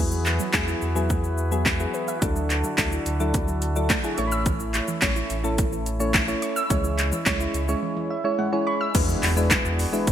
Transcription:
Already playing: E2 E3 F#3 B3 E4 F#4 G#4 B4
0.11 F#3, shaker
0.26 clap, shaker
0.40 F#3, shaker
0.53 E2 F#3 G#3 B3 E4 G#4, kick, snare, clap, shaker
0.68 E4, shaker
0.82 E2, shaker
0.95 F#3 B3 E4 G#4, shaker
1.10 F#3, kick, shaker
1.24 F#3, shaker
1.38 shaker
1.51 F#3 B3 E4 G#4, shaker
1.66 G#3, kick, snare, clap, shaker
1.80 F#3 B3 E4 G#4, shaker
1.94 B4, shaker
2.08 E5, shaker
2.22 D2 D3 F#3 D4 E4 A4, kick, closed hi-hat, shaker
2.36 F#3, shaker
2.50 clap, closed hi-hat, shaker
2.64 F#3, shaker
2.78 D2 F#3 A3 D4 E4 A4, kick, snare, clap, closed hi-hat, shaker
2.92 E4, shaker
3.06 D2, closed hi-hat, shaker
3.20 F#3 D4 E4 A4, shaker
3.34 F#3, kick, closed hi-hat, shaker
3.48 F#3, shaker
3.62 closed hi-hat, shaker
3.76 F#3 D4 E4 A4, shaker
3.90 A3 A5, kick, snare, clap, closed hi-hat, shaker
4.04 F#3 D4 E4 G#4, shaker
4.18 A1 A3 C#4 E4 C#5 C#6, closed hi-hat, shaker
4.27 B5
4.32 E6, shaker
4.46 E3, kick, closed hi-hat, shaker
4.60 E3, shaker
4.74 clap, closed hi-hat, shaker
4.88 E3, shaker
5.02 A1 A3 C#4 E4 C#5, kick, snare, clap, closed hi-hat, shaker
5.16 E4, shaker
5.30 A1, closed hi-hat, shaker
5.44 A3 C#4 E4 A4, shaker
5.58 E3, kick, closed hi-hat, shaker
5.72 E3, shaker
5.86 closed hi-hat, shaker
6.00 A3 C#4 E4 C#5, shaker
6.14 A3, kick, snare, clap, closed hi-hat, shaker
6.28 A3 C#4 E4 C#5, shaker
6.42 C#6, closed hi-hat, shaker
6.56 E6, shaker
6.70 C#2 E3 G#3 C#4 E4 C#5, kick, closed hi-hat, shaker
6.84 E3, shaker
6.99 clap, closed hi-hat, shaker
7.12 E3, shaker
7.26 C#2 G#3 C#4 E4 C#5, kick, snare, clap, closed hi-hat, shaker
7.40 E4, shaker
7.54 C#2, closed hi-hat, shaker
7.68 G#3 C#4 E4 C#5, shaker
7.82 E3
7.97 E3
8.10 E5
8.24 G#3 C#4 E4 C#5
8.39 G#3 F#5
8.52 G#3 C#4 E4 C#5 G#5
8.67 B5 C#6
8.81 E6
8.95 E2 E3 G#3 B3 D4 E4 F#4 G#4 B4, kick, closed hi-hat, crash, impact, shaker
9.09 shaker
9.23 E2, clap, open hi-hat, shaker
9.37 G#3 D4 E4 B4, shaker
9.51 kick, snare, clap, closed hi-hat, shaker
9.65 E2, shaker
9.79 open hi-hat, shaker
9.93 G#3 D4 E4 B4, shaker
10.07 B1, kick, closed hi-hat, shaker

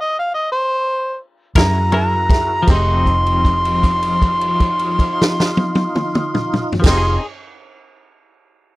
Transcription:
0.01 D#5
0.19 F5
0.35 D#5
0.52 C5
1.55 F#2 C#4 E4 F#4 G#4 A#4 E5 A#5, kick, snare, ride
1.92 F#3 C#4 E4 G#4 A#4 E5, ride
1.97 A#5
2.30 G#4 A#4 E5, kick, snare, ride
2.63 F3
2.67 F1 A3 C4 D#4 G4 G#4 D#5 F#5, kick, crash
2.71 D#4 C6
3.06 D#4 F4, kick, crash
3.26 crash
3.45 kick, crash
3.65 crash
3.83 kick, crash
4.03 crash
4.22 kick, crash
4.41 crash
4.60 kick, crash
4.79 crash
4.99 kick, crash
5.21 snare
5.40 snare
5.57 high tom
5.75 high tom
5.95 mid tom
6.15 mid tom
6.35 mid tom
6.53 mid tom
6.72 floor tom
6.80 F3 G4, crash
6.84 F1 C4 D#4 F4 G#4 D#5 C6, kick, snare
6.91 D#4
6.98 G#4

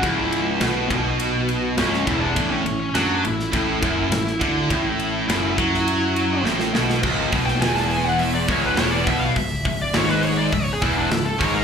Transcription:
0.02 C#1 C#2 E4, kick, ride
0.18 E4
0.33 ride
0.61 B1 B2, snare, ride
0.88 B1 B2, kick, ride
1.20 ride
1.49 ride
1.77 C#1 C#2 C#4, snare, ride
1.93 snare
2.07 E1 E2 E4, kick, ride
2.21 D4
2.36 A1 A2, kick, ride
2.51 C#4
2.66 A1 A2, ride
2.80 C#4
2.94 F#2 F#3 D4, snare, ride
3.25 A1 A2 E4, ride
3.40 snare
3.53 A1 A2, kick, ride
3.83 F#1 F#2, kick, ride
4.12 A1 A2, snare, ride
4.27 snare
4.41 D2 D3, kick, ride
4.70 A1 A2, kick, ride
5.00 ride
5.29 F#1 F#2, snare, ride
5.58 F#2 F#3, kick, ride
5.74 snare
5.88 ride
6.16 ride
6.44 A1 A2, snare
6.60 snare
6.73 B1 B2, snare
6.90 snare
7.03 C#1 C#2, kick, crash
7.32 B1 B2, kick, open hi-hat
7.46 G5, snare
7.61 E1 E2 G#5, snare, open hi-hat
7.76 A5, snare
7.89 G#5, open hi-hat
8.07 F#5
8.19 E5, open hi-hat
8.35 D5
8.48 C#1 C#2 C#5, kick, open hi-hat
8.66 B4
8.76 E1 E2, snare, open hi-hat
8.80 C#5
8.92 D5
9.06 B1 B2 E5, kick, open hi-hat
9.21 F5
9.36 C#1 C#2 E5, kick, open hi-hat
9.65 C#1 C#2, kick, open hi-hat
9.81 D5
9.94 G#1 G#2 C#5, snare, open hi-hat
10.09 B4, snare
10.23 C#5, open hi-hat
10.38 D5
10.52 C#1 C#2 E5, kick, open hi-hat
10.63 C#5
10.73 G#4
10.82 E1 E2 E4, kick, open hi-hat
10.97 D4
11.10 C#1 C#2 E4, snare, open hi-hat
11.25 A4
11.39 G#1 G#2 C#5, kick, open hi-hat
11.54 A#4

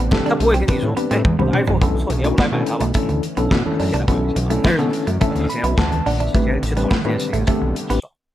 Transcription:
Already playing: A1 C3 G3 A3 C4 D4
0.11 C4 D4 G4 A4, kick, snare, clap, high conga
0.26 D4, closed hi-hat
0.40 B1, muted clean electric guitar stroke, closed hi-hat
0.54 C4, closed hi-hat
0.68 C4 D4 G4 B4, muted clean electric guitar stroke, kick, closed hi-hat, muted conga, low conga
0.83 A2
0.96 B3 C4 D4 G4 B4, closed hi-hat, muted conga
1.11 A2 C4, closed hi-hat
1.25 E2, kick, high tom, high conga
1.39 C2 B3 C4 D4 G4 C5, high conga
1.53 muted clean electric guitar stroke, mid tom
1.67 A1 G3, floor tom
1.81 B1 D3 E3 A3 B3 C#4 D4 E4 A4, kick, closed hi-hat, muted conga
2.10 B1, muted clean electric guitar stroke, closed hi-hat, muted conga
2.24 A3 C#4 D4 E4 F#4, closed hi-hat
2.38 B2 B3, kick, snare, clap, high conga
2.52 B2 C#4 D4 E4 A4, muted clean electric guitar stroke
2.66 closed hi-hat
2.80 B1 A3, closed hi-hat
2.94 A3 C#4 D4 E4 A4, kick, closed hi-hat, muted conga
3.09 D2, muted clean electric guitar stroke, closed hi-hat
3.23 closed hi-hat, muted conga
3.37 B1 B3 C#4 D4 E4 A4, closed hi-hat
3.51 B2, muted clean electric guitar stroke, kick, snare, clap, high conga
3.65 C#4 D4 E4 A4, high conga
3.80 F#2 D4, open hi-hat
3.94 C2 D4, closed hi-hat
4.08 B1 B3 C#4 D4 E4 A4, kick, closed hi-hat, muted conga
4.36 B1, muted clean electric guitar stroke, closed hi-hat, muted conga
4.50 A3 C#4 D4 E4 A4, closed hi-hat
4.64 B2 B3, kick, snare, clap, high conga
4.78 B2 C#4 D4 E4 A4, muted clean electric guitar stroke, closed hi-hat
4.93 closed hi-hat
5.07 F#2 A3, closed hi-hat
5.21 A3 C#4 D4 E4 A4, kick, closed hi-hat, muted conga, low conga
5.35 D2, muted clean electric guitar stroke, closed hi-hat
5.49 B5, closed hi-hat
5.63 B1 B3 E5, closed hi-hat
5.78 D2 F#5 A5, muted clean electric guitar stroke, kick, snare, clap, high conga
5.92 A5, closed hi-hat, high conga
6.06 A#1 D4 D5 F#5, open hi-hat
6.20 D4 E5, closed hi-hat
6.34 A1 C3 G3 A3 C4 D4 G4 B4, kick, closed hi-hat, muted conga
6.63 A1, muted clean electric guitar stroke, closed hi-hat, muted conga
6.77 G3 C4 D4 G4 B4, closed hi-hat
6.91 A2 B3, kick, snare, clap, high conga
7.05 A2 C4 D4 G4 B4, muted clean electric guitar stroke
7.20 closed hi-hat
7.33 A1 A3, closed hi-hat
7.47 A3 C4 D4 G4 A4, kick, closed hi-hat, muted conga
7.62 B1, muted clean electric guitar stroke
7.76 closed hi-hat
7.90 A1 B3 C4 D4 G4 B4, closed hi-hat

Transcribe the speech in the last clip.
他不会跟你说，哎，我的 iPhone 很不错，你要不来买它吧？嗯啊，可能现在会有一些啊，但是以前我们以前去讨论这件事情的时候，可能很少。